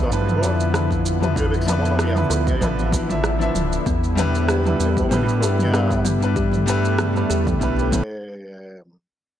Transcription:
Already playing: D3 F3 B3 E4
0.10 G2 F3 D4 E4 B4, shaker
0.28 mid tom, shaker
0.40 F2 F3 D4 E4 B4, shaker
0.60 shaker
0.72 F3 D4 E4 B4, cross-stick, mid tom, shaker
0.91 kick, shaker
1.06 shaker
1.20 F3 D4 E4 B4, mid tom, shaker
1.36 kick, shaker
1.54 shaker
1.66 F3 D4 E4 B4, mid tom, shaker
1.85 shaker
1.99 cross-stick, shaker
2.14 F3 D4 E4 B4, mid tom, shaker
2.30 D2, cross-stick, shaker
2.47 kick, shaker
2.59 A1 F3 D4 E4 B4, kick, mid tom, shaker
2.79 shaker
2.91 F3 D4 E4 B4, kick, shaker
3.08 F3 D4 E4 E5, mid tom, shaker
3.24 cross-stick, shaker
3.38 F3 D4 E4 E5, shaker
3.55 D1, mid tom, shaker
3.73 shaker
3.86 E2 G3 B3, kick, shaker
4.04 shaker
4.15 G3 B3 D4 E4 B4, mid tom, shaker
4.35 shaker
4.48 G4, cross-stick, shaker
4.64 G3 D4 E4 B4, mid tom, shaker
4.80 E2 B3, shaker
4.97 kick, shaker
5.09 A2 G3 B3 D4 E4 B4, mid tom, shaker
5.29 shaker
5.40 G2 G3 D4 E4 G4 B4, shaker
5.59 mid tom, shaker
5.71 G3 B3 D4 E4 B4, cross-stick, shaker
5.91 kick, shaker
6.05 B3, mid tom, shaker
6.20 G3 D4 E4 B4, shaker
6.36 A3 G4, kick, shaker
6.53 mid tom, shaker
6.66 G3 B3 D4 E4 B4, shaker
6.85 shaker
6.98 B3, cross-stick, mid tom, shaker
7.14 G3 D4 E4 B4, shaker
7.30 E2 G4, cross-stick, shaker
7.47 kick, mid tom, shaker
7.59 B1 G3 B3 D4 E4 B4, kick, shaker
7.79 shaker
7.91 G3 B3 D4 E4 B4, kick, mid tom, shaker

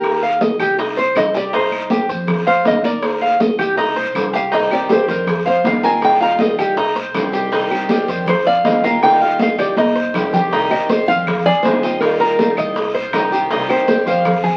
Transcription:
Already playing: D#2 G4 A#4
0.03 high bongo, high conga, long guiro, claves
0.22 F5, high bongo, high conga
0.41 D#5, high bongo, high conga, short guiro
0.59 C2 G4, high bongo, high conga, short guiro, claves
0.78 D#4, high bongo, high conga, long guiro
0.96 C5, high conga
1.15 C2 D#5, high bongo, low bongo, high conga, short guiro, claves
1.34 G4 D5, high bongo, short guiro
1.53 D#4 C5, high bongo, high conga, long guiro
1.71 high conga, claves
1.90 G4, high bongo, high conga, short guiro
2.09 F2 C5, high conga, short guiro
2.27 high bongo, high conga, low conga, long guiro, claves
2.46 C5 F5, high conga
2.65 D#2 D#5, high bongo, low bongo, high conga, short guiro
2.84 A#4 D5, high conga, short guiro
3.02 C5, high bongo, high conga, long guiro, claves
3.21 F5, high bongo, high conga
3.40 D#5, high bongo, high conga, short guiro
3.59 C2 G4, high bongo, high conga, short guiro, claves
3.77 D#4, high bongo, high conga, long guiro
3.96 C5, high conga
4.15 C2, high bongo, low bongo, high conga, short guiro, claves
4.33 G4 F5, high bongo, short guiro
4.52 C3 D#3 G3 C4 D#4 G4 D#5, high bongo, high conga, long guiro
4.71 D#3 G3 C4 G4 D5, high conga, claves
4.89 D#3 G3 C4 G4 C5, high bongo, high conga, short guiro
5.08 F2 A#4 C5, high conga, short guiro
5.27 G#4, muted steel-string acoustic guitar stroke, high bongo, high conga, low conga, long guiro, claves
5.45 C5 F5, high conga
5.64 D#2 F3 G#3 C4 F4 F5, high bongo, low bongo, high conga, short guiro
5.83 F3 G#3 C4 F4 A#4 G#5, short guiro
6.02 D#3 G3 D#4 F4 G5, high bongo, high conga, long guiro, claves
6.20 G3 D#4 F4 F5 A#5, high bongo, high conga
6.39 D#3 G3 D#4 F4 D#5, high bongo, high conga, short guiro
6.58 C2 G4, high bongo, short guiro, claves
6.76 D#4, muted steel-string acoustic guitar stroke, high bongo, high conga, long guiro
6.95 C5, high conga
7.14 C2 D#3 G3 C4 G4, high bongo, low bongo, high conga, short guiro, claves
7.32 D#3 G3 C4 G4, high bongo, short guiro
7.51 C3 D#3 G3 C4 D#4 G4, high bongo, high conga, long guiro
7.70 D#3 G3 C4 G4, high conga, claves
7.89 D#3 G3 C4 G4, high bongo, high conga, short guiro
8.08 F2 C5, high conga, short guiro
8.26 C5, muted steel-string acoustic guitar stroke, high bongo, high conga, low conga, long guiro, claves
8.46 D5 F5, high conga
8.64 D#2 F3 G#3 C4 F4 D#5, high bongo, low bongo, high conga, short guiro
8.83 F3 G#3 C4 F4 A#4 F5, high conga, short guiro
9.02 D#3 G3 D#4 F4 G5, high bongo, high conga, long guiro, claves
9.20 G3 D#4 F4 F5, high bongo, high conga
9.39 D#3 G3 D#4 F4 D#5 F5, high bongo, high conga, short guiro
9.58 C2 G4 D5, high bongo, high conga, short guiro, claves
9.77 D#4 D#5, muted steel-string acoustic guitar stroke, high bongo, high conga, long guiro
9.96 C5
10.14 C2 D#3 G3 C4 G4, high bongo, low bongo, low conga, short guiro, claves
10.33 D#3 G3 C4 G4, high bongo, low conga, short guiro
10.52 C3 D#3 G3 C4 D#4 G4, high bongo, high conga, long guiro
10.71 D#3 G3 C4 G4 D#5, high conga, claves
10.89 D#3 G3 C4 G4 C5, high bongo, high conga, short guiro
11.08 F2 F5, high conga, short guiro
11.27 muted steel-string acoustic guitar stroke, high bongo, high conga, low conga, long guiro, claves
11.46 G#4 D5, high conga, low conga
11.63 D#2 F3 G#3 C4 F4 C5, high bongo, low bongo, high conga, short guiro
11.83 F3 G#3 C4 F4 D#5, short guiro
12.00 D#3 G3 D#4 F4 A#4, high bongo, high conga, long guiro, claves
12.20 G3 D#4 F4 A#4, high conga
12.39 D#3 G3 D#4 F4, high bongo, high conga, short guiro
12.57 C2 D#5, high bongo, high conga, short guiro, claves
12.76 muted steel-string acoustic guitar stroke, high bongo, high conga, long guiro
12.94 C5, high conga
13.13 C2 D#3 G3 C4 D#4 G4, high bongo, low bongo, high conga, short guiro, claves
13.32 D#3 G3 C4 G4, high bongo, short guiro
13.50 C3 D#3 G3 C4 D#4 G4, high bongo, high conga, long guiro
13.69 D#3 G3 C4 G4 C5, high conga, claves
13.87 D#3 G3 C4 G4 C5, high bongo, high conga, short guiro
14.06 F2 C5 F5, high conga, short guiro
14.25 muted steel-string acoustic guitar stroke, high bongo, high conga, low conga, long guiro, claves
14.44 G#4, high conga, low conga

